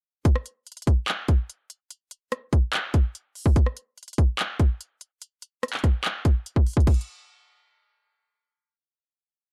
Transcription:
0.25 kick loud
0.25 closed hi-hat medium
0.36 cross-stick loud
0.46 closed hi-hat medium
0.67 closed hi-hat soft
0.72 closed hi-hat soft
0.77 closed hi-hat medium
0.82 closed hi-hat medium
0.87 kick loud
0.87 closed hi-hat medium
1.08 clap loud
1.08 closed hi-hat medium
1.28 kick loud
1.28 closed hi-hat medium
1.50 closed hi-hat medium
1.70 closed hi-hat medium
1.91 closed hi-hat medium
2.11 closed hi-hat medium
2.32 cross-stick loud
2.32 closed hi-hat medium
2.53 kick loud
2.53 closed hi-hat medium
2.73 clap loud
2.73 closed hi-hat loud
2.94 kick loud
2.94 closed hi-hat medium
3.15 closed hi-hat medium
3.35 open hi-hat medium
3.46 kick loud
3.56 kick loud
3.56 closed hi-hat medium
3.66 cross-stick medium
3.77 closed hi-hat medium
3.98 closed hi-hat soft
4.03 closed hi-hat soft
4.08 closed hi-hat medium
4.13 closed hi-hat medium
4.18 kick loud
4.18 closed hi-hat medium
4.39 clap loud
4.39 closed hi-hat loud
4.60 kick loud
4.60 closed hi-hat medium
4.81 closed hi-hat medium
5.01 closed hi-hat medium
5.22 closed hi-hat medium
5.42 closed hi-hat medium
5.63 cross-stick loud
5.63 closed hi-hat medium
5.68 closed hi-hat medium
5.73 clap medium
5.73 closed hi-hat soft
5.79 closed hi-hat soft
5.84 kick loud
5.84 cross-stick medium
5.84 closed hi-hat medium
6.04 clap loud
6.04 closed hi-hat loud
6.25 kick loud
6.25 closed hi-hat medium
6.46 closed hi-hat medium
6.56 kick medium
6.67 closed hi-hat soft
6.67 open hi-hat medium
6.73 kick loud
6.73 closed hi-hat medium
6.80 closed hi-hat medium
6.87 kick loud
6.87 closed hi-hat medium
6.87 crash medium
6.94 closed hi-hat medium
7.01 closed hi-hat medium

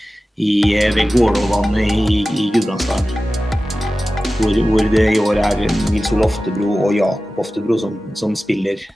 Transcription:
0.63 1.34 A#1 loud
0.63 2.06 A#3 medium
0.63 2.06 F4 medium
0.63 2.06 A#4 medium
0.63 4.93 C#5 medium
0.63 kick loud
0.63 low woodblock medium
0.81 closed hi-hat medium
0.91 tambourine medium
0.99 low woodblock medium
1.10 tambourine medium
1.17 closed hi-hat medium
1.28 low woodblock medium
1.35 2.06 A#1 loud
1.35 snare loud
1.35 closed hi-hat soft
1.53 closed hi-hat medium
1.64 tambourine soft
1.64 low woodblock medium
1.89 closed hi-hat medium
1.89 low woodblock medium
2.07 3.51 B3 medium
2.07 4.94 F#4 medium
2.07 3.51 D#5 medium
2.07 kick loud
2.26 snare soft
2.26 closed hi-hat medium
2.26 low woodblock medium
2.36 tambourine medium
2.54 tambourine medium
2.54 low woodblock medium
2.62 closed hi-hat medium
2.80 3.51 B1 loud
2.80 snare loud
2.80 closed hi-hat soft
2.90 tambourine medium
2.90 low woodblock medium
2.98 kick loud
2.98 closed hi-hat medium
3.09 tambourine soft
3.16 low woodblock medium
3.34 closed hi-hat medium
3.52 4.23 F#1 loud
3.52 4.96 G#5 medium
3.52 4.96 A#5 medium
3.52 kick loud
3.52 low woodblock medium
3.70 closed hi-hat medium
3.81 tambourine medium
3.81 low woodblock soft
3.83 low woodblock soft
3.85 low woodblock soft
3.87 low woodblock soft
3.99 tambourine medium
4.06 closed hi-hat medium
4.17 low woodblock medium
4.24 4.96 F#1 loud
4.24 snare loud
4.24 closed hi-hat soft
4.43 closed hi-hat medium
4.43 low woodblock medium
4.53 tambourine soft
4.79 closed hi-hat medium
4.79 low woodblock medium
4.96 6.22 G#3 medium
4.96 6.22 D#4 medium
4.96 6.22 A#4 medium
4.96 6.22 B4 medium
4.96 kick loud
5.07 low woodblock soft
5.15 snare soft
5.15 closed hi-hat medium
5.25 tambourine medium
5.33 5.86 D#1 loud
5.43 tambourine medium
5.43 low woodblock medium
5.51 closed hi-hat medium
5.69 snare loud
5.69 closed hi-hat soft
5.69 low woodblock medium
5.80 tambourine medium
5.87 kick loud
5.87 closed hi-hat medium
5.98 tambourine soft
6.05 6.23 G#1 loud
6.05 low woodblock medium
6.23 6.40 A#1 medium
6.23 kick loud

